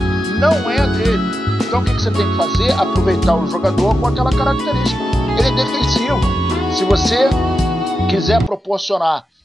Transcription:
Already playing: fingered electric bass F#2, tine electric piano A3 C#4 E4 F#4 G#4
0.00 lead electric guitar G#5
0.24 closed hi-hat
0.38 fingered electric bass F#2
0.51 lead electric guitar F#5, snare, closed hi-hat
0.64 tine electric piano A3 C#4 E4 F#4 G#4
0.78 fingered electric bass F#2, tine electric piano A3 C#4 E4 F#4 G#4, kick, closed hi-hat
0.92 snare
1.05 fingered electric bass F#3, lead electric guitar E5, kick, closed hi-hat
1.33 closed hi-hat
1.47 fingered electric bass G#2
1.60 lead electric guitar E5, snare, closed hi-hat
1.74 fingered electric bass F#2
1.87 fingered electric bass G#2, lead electric guitar D#5, kick, closed hi-hat
2.01 fingered electric bass G2
2.14 fingered electric bass F#2, tine electric piano A3 C#4 E4 F#4 G#4, lead electric guitar C#5, closed hi-hat
2.42 closed hi-hat
2.55 fingered electric bass F#2, kick
2.69 snare, closed hi-hat
2.82 tine electric piano A3 C#4 E4 F#4 G#4
2.95 fingered electric bass F#2, tine electric piano A3 C#4 E4 F#4 G#4, kick, closed hi-hat
3.10 snare
3.22 fingered electric bass F#3, kick, closed hi-hat
3.50 closed hi-hat
3.63 fingered electric bass G#2, snare
3.77 fingered electric bass C2, tine electric piano A#3 C4 D4 E4 G4, snare, closed hi-hat
3.91 fingered electric bass D2, kick
4.04 fingered electric bass C#2, closed hi-hat
4.18 fingered electric bass C2
4.31 fingered electric bass B1, tine electric piano A3 C#4 D#4 F#4 G#4, lead electric guitar C#5, kick, closed hi-hat
4.59 lead electric guitar B4, closed hi-hat
4.72 fingered electric bass B1
4.86 lead electric guitar A4, snare, closed hi-hat
4.99 tine electric piano A3 C#4 D#4 F#4 G#4
5.13 fingered electric bass B1, tine electric piano A3 C#4 D#4 F#4 G#4, kick, closed hi-hat
5.28 lead electric guitar G#4
5.40 fingered electric bass B2, lead electric guitar B4, kick, closed hi-hat
5.68 lead electric guitar B4, closed hi-hat
5.81 fingered electric bass C#2, snare
5.96 snare, closed hi-hat
6.09 fingered electric bass B1
6.22 fingered electric bass F#2, lead electric guitar C#5, kick, closed hi-hat
6.36 fingered electric bass F2
6.49 fingered electric bass E2, tine electric piano B3 D#4 E4 F#4 G4, lead electric guitar F#4, closed hi-hat
6.57 tine electric piano G#4
6.77 closed hi-hat
6.90 fingered electric bass E2, kick
7.05 snare, closed hi-hat
7.18 tine electric piano B3 D#4 E4 F#4 G#4
7.30 fingered electric bass E2, tine electric piano B3 D#4 E4 F#4 G#4, kick, closed hi-hat
7.59 fingered electric bass E3, kick, closed hi-hat
7.87 closed hi-hat
7.99 fingered electric bass F#2
8.13 high tom
8.27 fingered electric bass E2
8.40 fingered electric bass B1, mid tom

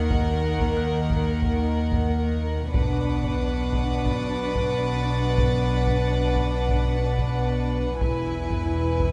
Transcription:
Already playing: synth drone D#2, double bass section D#2, cello section D#3, viola section A#3, violin section A#4 F#5
0.10 taiko
0.60 taiko
0.77 music box F#6
1.10 taiko
1.42 taiko
1.92 taiko
2.72 synth drone B1, double bass section B1, cello section B2, viola section D4, violin section B4 F#5 D6 D#6, taiko
3.24 taiko
3.73 taiko
4.06 violin section A6, taiko
4.55 taiko
5.38 taiko
5.87 taiko
6.36 taiko
6.69 taiko
7.19 taiko
7.99 double bass section E1, synth drone E2, cello section E2, viola section E4, violin section B4 G#5, taiko
8.50 taiko
9.00 taiko

